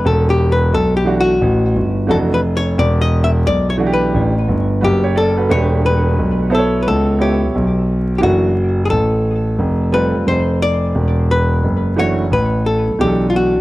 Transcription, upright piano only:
1.05 E3 A3 D4 F#4
2.07 E3 A3 D4 F#4
3.78 E3 A3 D4 F#4
3.87 G4
4.81 F#4 B4
5.04 G4 C#5
5.16 A4 D5
5.37 F#4 B4
5.49 A3 D4 F#4 B4
5.56 G4
6.50 B3 E4 A4 C5
6.58 C#5
7.19 B3 E4 A4 C#5
8.20 E3 A3 D4 F#4
9.92 G3 C4 F4 A4
11.96 E3 A3 D4 F#4
12.99 E3 A3 D4 G#4
13.08 A4

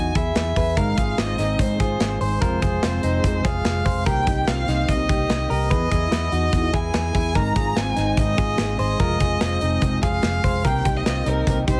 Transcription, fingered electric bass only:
Already playing: E2
0.15 E2
0.35 E2
0.56 E2
0.77 G#1
0.98 G#1
1.18 G#1
1.38 G#1
1.59 G#1
1.80 G#1
2.00 G#1
2.21 G#1
2.42 F1
2.62 F1
2.83 F1
3.04 F1
3.24 F1
3.45 F1
3.65 F1
3.86 F1
4.06 C2
4.27 C2
4.47 C2
4.68 C2
4.88 C2
5.09 C2
5.29 C2
5.50 C2
5.71 E2
5.91 E2
6.11 E2
6.32 E2
6.53 E2
6.74 E2
6.94 E2
7.15 E2
7.35 G#1
7.56 G#1
7.76 G#1
7.97 G#1
8.17 G#1
8.38 G#1
8.59 G#1
8.79 G#1
9.00 F1
9.20 F1
9.41 F1
9.62 F1
9.82 F1
10.03 F1
10.23 F1
10.44 F1
10.65 C2
10.85 C2
11.06 C2
11.26 C2
11.47 C2
11.68 C2

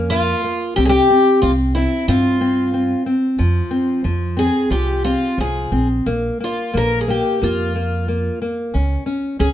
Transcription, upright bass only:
Already playing: F2
0.78 C2
1.43 C2
2.08 G2
3.39 F2
4.05 F2
4.70 C2
5.38 C2
5.72 A#1
6.07 A#1
6.75 A#1
7.42 F2
8.75 C#2
9.40 C#2

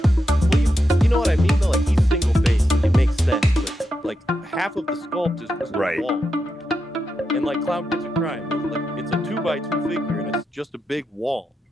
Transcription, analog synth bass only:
0.28 D2
0.42 D2
0.66 D2
0.77 D2
0.90 F2
1.25 D2
1.38 F2
1.62 D2
1.87 D2
2.22 D2
2.35 D2
2.59 D2
2.70 D2
2.83 F2
3.18 E2

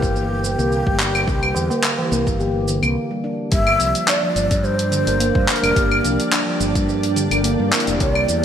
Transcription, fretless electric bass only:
0.03 G1
0.59 C2
0.87 G1
1.28 C2
1.55 E2
2.12 C2
2.27 G1
2.83 C2
3.52 G1
3.80 C2
4.36 G1
4.51 G2
5.07 G1
5.35 G2
5.63 F1
5.76 G1
6.04 C2
6.60 G1
6.75 G2
7.31 G1
7.59 G2
7.88 F1
8.01 C2
8.29 E2

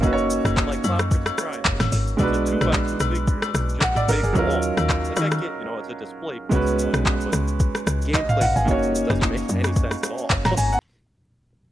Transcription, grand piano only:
0.01 A#3 C#4 D#4
0.05 F#4 B4
0.13 C#5
2.17 G#3 B3 D4
2.21 F#4 B4
3.82 F#5
3.97 D5
4.09 A#4
4.24 G#4
4.33 F#3 C#4 D#4
4.37 F4 A#4
6.49 G#3 B3 C#4
6.53 F#4 B4
8.14 D#5
8.29 F5
8.41 F#5
8.56 G#5
8.65 A#3 C#4 D#4
8.70 F#4 C#5
10.45 A#5
10.58 G#5
10.73 F#5

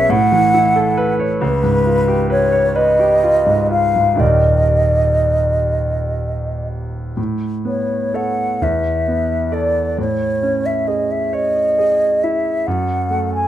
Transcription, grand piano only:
Already playing: B1 B2 F#3 C#4 G#4 B4 C#5
0.10 A2
0.32 E3
0.54 E4
0.76 A4
0.97 B4
1.19 C#5
1.41 C#2
1.63 G#2
1.86 F4
2.08 G4
2.30 B4
2.52 C#5
2.76 B4
2.99 G4
3.23 F4
3.46 G#2
3.70 F4
3.96 G#2
4.15 D#2 D#4 G4 A#4
4.19 D#1 D5
7.17 A2
7.65 B3
8.14 A4 C#5
8.62 E2
9.08 B3
9.52 A4 D5
9.98 A2
10.43 C#4
10.88 G#4
11.33 C#5
11.78 G#4
12.24 E4
12.68 F#2
13.11 A3

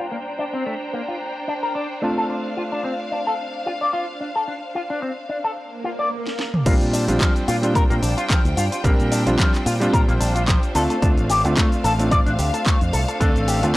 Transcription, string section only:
Already playing: D4 C5 G5 A#5
2.03 F5
6.66 D4 C5 G5
10.75 F5

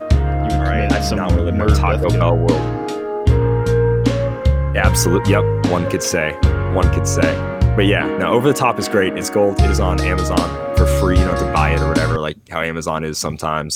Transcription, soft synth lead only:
Already playing: D#5
0.12 F5
2.52 G#4
3.30 A#4
4.08 C#5
4.27 C5
4.87 A#4
5.65 C#5
5.86 C5
6.44 C#5
9.59 F5
9.99 D#5
10.38 C#5
11.18 C#5

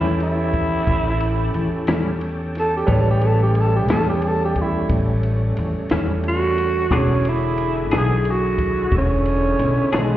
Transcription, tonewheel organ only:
Already playing: C#4 G4 A4
2.88 G3 A3 C#4
6.90 D3 E4 G#4

